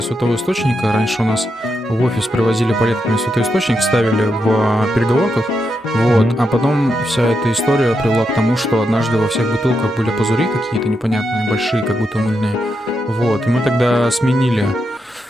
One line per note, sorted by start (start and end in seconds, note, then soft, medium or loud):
0.02 0.28 G#4 medium
0.25 0.43 F3 medium
0.25 0.44 G#3 soft
0.25 0.44 C#4 medium
0.25 0.44 F4 medium
0.25 0.45 B4 medium
0.45 0.61 G#4 medium
0.58 0.85 F#2 medium
0.58 1.15 G#5 loud
0.93 1.12 F#3 medium
0.93 1.12 B3 soft
0.93 1.13 D#4 medium
0.93 1.13 F#4 medium
1.13 1.30 F#5 medium
1.28 1.47 F#3 soft
1.28 1.47 A#3 soft
1.28 1.48 C#4 soft
1.28 1.48 E4 medium
1.28 1.65 E5 medium
1.63 1.90 B2 medium
1.63 1.82 D#5 medium
1.83 2.00 C#5 medium
2.00 2.18 F#3 medium
2.00 2.18 B3 soft
2.00 2.18 D#4 soft
2.00 2.19 F#4 medium
2.00 2.26 B4 medium
2.19 2.26 F#4 soft
2.19 2.27 F#4 medium
2.19 2.27 A#4 medium
2.28 2.35 G#4 soft
2.28 2.36 G#4 soft
2.28 2.35 B4 medium
2.34 2.53 F#3 medium
2.34 2.53 B3 soft
2.34 2.53 D#4 soft
2.34 2.53 F#4 medium
2.34 2.68 F#4 soft
2.34 2.69 F#4 medium
2.34 2.70 B4 medium
2.70 2.97 G#2 soft
2.70 2.88 B4 medium
2.70 2.89 D#5 loud
2.89 3.04 A#4 medium
2.89 3.06 A#4 medium
2.89 3.06 C#5 medium
3.05 3.24 G#3 medium
3.05 3.24 B3 soft
3.05 3.24 D#4 soft
3.05 3.24 F#4 soft
3.05 3.39 B4 medium
3.05 3.39 D#5 medium
3.39 3.59 G#3 medium
3.39 3.59 B3 soft
3.39 3.59 D#4 medium
3.39 3.59 F#4 medium
3.39 3.73 D#5 medium
3.39 3.74 D#5 medium
3.39 3.76 F#5 medium
3.75 4.03 G2 medium
3.75 4.00 D#5 medium
3.75 4.02 D#5 medium
3.75 4.00 G5 loud
4.03 4.10 C#5 medium
4.03 4.12 C#5 medium
4.03 4.11 E5 medium
4.11 4.29 A#3 medium
4.11 4.30 C#4 medium
4.11 4.30 D#4 soft
4.11 4.30 G4 medium
4.11 4.28 A#4 medium
4.11 4.30 D#5 medium
4.16 4.30 A#4 medium
4.29 4.37 E4 medium
4.29 4.38 E4 medium
4.29 4.38 G#4 medium
4.38 4.44 G4 medium
4.38 4.46 G4 medium
4.38 4.45 A#4 medium
4.46 4.64 A#3 medium
4.46 4.64 C#4 soft
4.46 4.64 D#4 medium
4.46 4.78 G4 medium
4.46 4.64 G4 medium
4.46 4.78 A#4 medium
4.80 5.06 A#2 medium
4.80 4.97 A#4 medium
4.80 4.98 A#4 medium
4.80 4.99 C#5 medium
4.97 5.13 G#4 medium
4.97 5.15 G#4 medium
4.97 5.15 B4 medium
5.15 5.33 A#3 medium
5.15 5.33 C#4 medium
5.15 5.33 E4 soft
5.15 5.34 G#4 medium
5.15 5.47 A#4 medium
5.15 5.48 A#4 medium
5.15 5.47 C#5 medium
5.49 5.67 A#3 medium
5.49 5.67 C#4 medium
5.49 5.67 E4 medium
5.49 5.68 G#4 medium
5.49 5.66 C#5 medium
5.49 5.67 C#5 medium
5.49 5.68 E5 medium
5.68 5.75 B4 medium
5.68 5.76 B4 medium
5.68 5.76 D#5 medium
5.84 6.10 D#3 medium
5.84 6.17 A#4 medium
5.84 6.17 C#5 loud
6.18 6.37 A#3 medium
6.18 6.37 C#4 soft
6.18 6.37 D#4 soft
6.18 6.37 G4 medium
6.38 6.45 G4 medium
6.38 6.46 G4 medium
6.38 6.46 A#4 medium
6.46 6.53 G#4 medium
6.46 6.54 G#4 medium
6.46 6.54 B4 medium
6.53 6.72 A#3 medium
6.53 6.72 C#4 soft
6.53 6.72 D#4 soft
6.53 6.73 G4 medium
6.53 6.87 G4 medium
6.53 6.88 G4 medium
6.53 6.87 B4 medium
6.87 7.15 E2 medium
6.87 7.06 B4 medium
6.87 7.07 B4 medium
6.87 7.08 D#5 medium
7.07 7.22 A#4 medium
7.07 7.24 A#4 medium
7.07 7.26 C#5 medium
7.23 7.43 B3 soft
7.23 7.43 D#4 soft
7.23 7.43 E4 soft
7.23 7.43 G#4 medium
7.23 7.56 B4 medium
7.23 7.58 B4 medium
7.23 7.59 D#5 medium
7.58 7.77 B3 medium
7.58 7.78 D#4 soft
7.58 7.78 E4 soft
7.58 7.78 G#4 medium
7.58 7.92 D#5 medium
7.58 7.93 D#5 medium
7.58 7.97 F#5 medium
7.93 8.20 C#3 medium
7.93 7.97 E5 medium
7.93 8.02 E5 medium
7.97 8.06 E5 medium
7.97 8.08 G#5 medium
8.07 8.18 E5 medium
8.07 8.21 E5 medium
8.11 8.23 G#5 medium
8.19 8.27 C#5 medium
8.24 8.30 C#5 medium
8.24 8.31 E5 medium
8.28 8.48 C#4 medium
8.28 8.48 D#4 medium
8.28 8.48 E4 medium
8.28 8.44 G#4 medium
8.28 8.48 G#4 medium
8.28 8.47 G#4 medium
8.28 8.49 D#5 medium
8.45 8.52 G#4 medium
8.45 8.56 G#4 medium
8.45 8.57 B4 medium
8.53 8.60 A#4 medium
8.53 8.64 A#4 medium
8.53 8.64 C#5 medium
8.61 8.83 C#4 medium
8.61 8.83 D#4 soft
8.61 8.83 E4 medium
8.61 8.91 G#4 medium
8.65 8.93 G#4 medium
8.65 8.83 G#4 medium
8.65 8.97 C#5 medium
8.94 8.98 C#5 medium
8.94 8.99 E5 medium
8.98 9.26 D#3 medium
8.98 9.16 A#4 medium
8.98 9.18 D#5 medium
9.17 9.33 A#4 medium
9.17 9.34 A#4 medium
9.17 9.34 C#5 medium
9.35 9.53 A#3 medium
9.35 9.53 C#4 medium
9.35 9.53 D#4 soft
9.35 9.53 G4 medium
9.35 9.67 A#4 medium
9.35 9.71 D#5 medium
9.68 9.88 A#3 medium
9.68 9.88 C#4 medium
9.68 9.88 D#4 medium
9.68 9.89 G4 medium
9.68 10.01 A#4 medium
9.68 10.02 A#4 medium
9.68 10.06 C#5 medium
10.04 10.31 G#2 medium
10.04 10.71 G#4 medium
10.04 10.72 G#4 medium
10.04 10.72 B4 medium
10.39 10.58 G#3 medium
10.39 10.58 B3 medium
10.39 10.58 D#4 soft
10.39 10.58 F#4 medium
10.75 10.94 G#3 medium
10.75 10.94 B3 soft
10.75 10.94 D#4 medium
10.75 10.94 F#4 medium
11.12 11.38 B2 medium
11.12 11.67 F#5 loud
11.47 11.66 G#3 medium
11.47 11.65 B3 soft
11.47 11.66 D#4 soft
11.47 11.66 F#4 medium
11.67 11.82 E5 medium
11.82 12.01 G#3 medium
11.82 12.01 B3 soft
11.82 12.01 D#4 soft
11.82 12.01 F#4 medium
11.82 12.19 D#5 medium
12.16 12.44 G#2 medium
12.16 12.26 C#5 medium
12.26 12.53 B4 medium
12.54 12.71 G#3 medium
12.54 12.71 B3 soft
12.54 12.72 D#4 soft
12.54 12.72 G#4 medium
12.54 12.62 A#4 medium
12.61 12.88 G#4 medium
12.86 13.06 G#3 medium
12.86 13.06 B3 medium
12.86 13.06 D#4 soft
12.86 13.06 G#4 medium
12.86 12.91 B4 medium
12.91 13.03 B4 medium
12.91 12.96 C#5 medium
13.04 13.22 B4 medium
13.21 13.48 C#3 medium
13.21 13.40 C#5 loud
13.40 13.57 D#5 medium
13.56 13.75 G#3 medium
13.56 13.75 C#4 soft
13.56 13.75 E4 medium
13.56 13.76 G#4 medium
13.56 13.90 E5 loud
13.91 14.10 G#3 medium
13.91 14.11 C#4 medium
13.91 14.10 E4 soft
13.91 14.11 G#4 medium
13.91 13.97 C#5 medium
14.02 14.29 A#4 medium
14.25 14.53 B2 medium
14.25 14.45 B4 loud
14.46 14.64 B4 medium
14.62 14.81 B3 soft
14.62 14.81 C#4 soft
14.62 14.82 D#4 soft
14.62 14.82 F#4 medium
14.62 14.73 C#5 medium
14.73 14.97 A#4 medium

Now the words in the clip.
святого источника, раньше у нас в офис привозили палетками святой источник, ставили в а, переговорках, вот, Мгм. а потом вся эта история привела к тому, что однажды во всех бутылках были пузыри какие-то непонятные, большие, как будто мыльные, вот, и мы тогда сменили